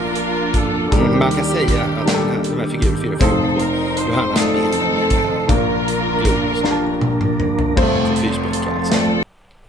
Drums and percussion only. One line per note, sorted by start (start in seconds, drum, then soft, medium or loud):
0.15 closed hi-hat soft
0.54 kick medium
0.54 closed hi-hat medium
0.92 kick medium
0.92 closed hi-hat medium
1.31 closed hi-hat soft
1.68 kick medium
1.68 snare soft
1.68 closed hi-hat medium
2.08 snare medium
2.08 closed hi-hat medium
2.44 closed hi-hat soft
2.82 kick medium
2.82 closed hi-hat medium
3.21 kick loud
3.21 closed hi-hat medium
3.59 closed hi-hat soft
3.97 closed hi-hat medium
4.36 snare loud
4.36 closed hi-hat medium
4.72 closed hi-hat soft
5.10 kick medium
5.10 closed hi-hat medium
5.49 kick loud
5.49 closed hi-hat medium
5.88 closed hi-hat soft
6.25 kick medium
6.25 snare soft
6.25 closed hi-hat medium
6.64 snare soft
7.01 high tom medium
7.21 mid tom medium
7.40 mid tom medium
7.59 floor tom medium
7.77 kick loud
7.77 crash medium
8.16 closed hi-hat soft
8.53 closed hi-hat medium
8.92 snare medium
8.92 closed hi-hat medium